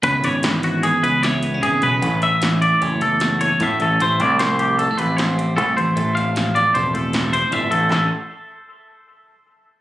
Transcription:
<<
  \new Staff \with { instrumentName = "Clean electric guitar" } { \time 5/4 \key a \major \tempo 4 = 153 b'8 cis''8 b'8 fis'8 gis'8 b'8 cis''4 gis'8 b'8~ | b'8 e''4 d''8 cis''8 a'4 cis''8 e''8 a'8 | c''8 d''8 c''8 g'8 a'8 b'8 c''4 a'8 c''8~ | c''8 f''4 d''8 c''8 a'4 c''8 e''8 a'8 |
a'8 r1 r8 | }
  \new Staff \with { instrumentName = "Clean electric guitar" } { \time 5/4 \key a \major << { b8 cis'4. b4 e'8 b16 cis'16 b8 cis'8 | a8 cis'4. a4 fis'8 cis'8 a8 cis'8 | a8 c'4. g16 a4~ a16 c'8 a8 c'8 | a8 c'4. a4 e'8 c'8 a8 c'8 |
<e a cis' fis'>8 r1 r8 | } \\ { cis4 e4. gis,4. cis4 | a,4 e4. e,4. a,4 | a,4 f4. a,4. a,4 | a,4 f4. a,4. a,4 |
a,8 r1 r8 | } >> }
  \new Staff \with { instrumentName = "Picked electric bass" } { \clef bass \time 5/4 \key a \major cis,8 gis,,2 cis,4. gis,,8 b,,8 | a,,2 fis,,2 a,8 a,,8 | a,,8 c,2 a,,4. c,8 a,,8 | a,,2 e,,2 g,,8 a,,8 |
a,,8 r1 r8 | }
  \new DrumStaff \with { instrumentName = "Drums" } \drummode { \time 5/4 <hh bd>8 hh8 <hh sn>8 hh8 hh8 <hh bd>8 <hh sn>8 hh8 <hh bd>8 <hh bd>8 | <hh bd>8 hh8 <hh sn>8 hh8 <hh bd>8 hh8 <hh sn>8 hh8 <hh bd sn>8 <hh bd>8 | <hh bd>8 hh8 <hh sn>8 hh8 hh8 <hh bd>8 <hh sn>8 hh8 <hh bd>8 <hh bd>8 | <hh bd>8 <hh sn>8 <hh sn>8 <hh sn>8 <hh bd sn>8 hh8 <hh sn>8 hh8 <hh bd>8 <hh bd>8 |
<hc sn>4 r4 r4 r4 r4 | }
>>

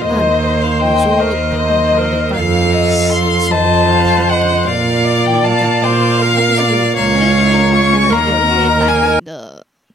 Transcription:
<<
  \new Staff \with { instrumentName = "Violin" } { \time 6/8 \key bes \major \tempo 4. = 52 ees''8. f''16 g''8 ees''4. | f''4 c'''8 a''4 ges''8 | f''8. g''16 a''8 f''4. | \key bes \minor f''4 des'''8 bes''4 aes''8 | }
  \new Staff \with { instrumentName = "Violin" } { \time 6/8 \key bes \major ees''8 c''8 ees''8 c''8 ees''8 c''8 | f''8 ees''8 f''8 ees''8 f''8 ees''8 | f''8 d''8 f''8 d''8 f''8 d''8 | \key bes \minor bes16 des'16 f'16 bes'16 f'16 des'16 bes16 ees'16 ges'16 ees'16 bes16 ees'16 | }
  \new Staff \with { instrumentName = "Viola" } { \time 6/8 \key bes \major c''4. bes'8 c''8 bes'8 | a'4. c''4. | d''4. c''8 bes'8 d''8 | \key bes \minor des''4. bes'4. | }
  \new Staff \with { instrumentName = "Cello" } { \clef bass \time 6/8 \key bes \major ees,4. ees,4. | f,4. f,4. | bes,4. bes,4. | \key bes \minor des,4. ees,4. | }
>>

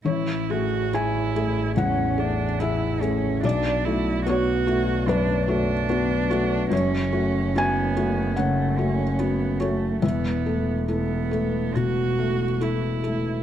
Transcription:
<<
  \new Staff \with { instrumentName = "Felt piano" } { \time 4/4 \key a \major \tempo 4 = 72 << { cis''4 gis''4 fis''4 e''4 | d''4 cis''4 b'4. r8 | cis''4 gis''4 fis''4. cis''8 | e''2. r4 | } \\ { a,,8 <a gis'>8 <e' gis'>8 <a gis'>8 e,8 <a gis'>8 <e' gis'>8 <a gis'>8 | b,,8 <a fis'>8 <b fis'>8 <a fis'>8 fis,8 <a fis'>8 <b fis'>8 <a fis'>8 | fis,8 <a fis'>8 <cis' fis'>8 <a fis'>8 cis8 <a fis'>8 <cis' fis'>8 <a fis'>8 | e,8 <a a'>8 <e' a'>8 <a a'>8 b,8 <a a'>8 <e' a'>8 <a a'>8 | } >> }
  \new Staff \with { instrumentName = "Cello" } { \time 4/4 \key a \major e'8 fis'8 e'4 cis'8 d'8 e'8 cis'8 | d'8 e'8 fis'4 d'8 d'4. | cis'4 b4 a8 cis'8 b8 a8 | b4 b4 fis'4 e'4 | }
  \new Staff \with { instrumentName = "Double bass" } { \clef bass \time 4/4 \key a \major a,,1 | b,,1 | fis,,1 | e,,1 | }
>>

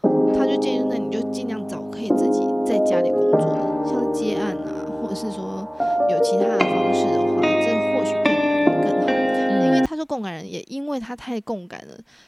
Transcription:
<<
  \new Staff \with { instrumentName = "Clean electric guitar" } { \time 4/4 \key aes \lydian \tempo 4 = 73 r1 | r1 | f'4 ees'4 d'4 c'4 | }
  \new Staff \with { instrumentName = "Grand piano" } { \time 4/4 \key aes \lydian << { r2. r16 ees''16 c''16 aes'16~ | aes'16 r2 r8. f''16 d''16 bes'16 g'16~ | g'16 r2. r8. | } \\ { <aes c' ees' g'>2~ <aes c' ees' g'>8 <aes c' ees' f'>4. | <bes d' ees' g'>1 | <aes c' ees' g'>2 r8 <ees aes c' f'>4. | } >> }
  \new Staff \with { instrumentName = "Grand piano" } { \clef bass \time 4/4 \key aes \lydian <aes,, aes,>1 | <ees, ees>1 | <aes,, aes,>1 | }
>>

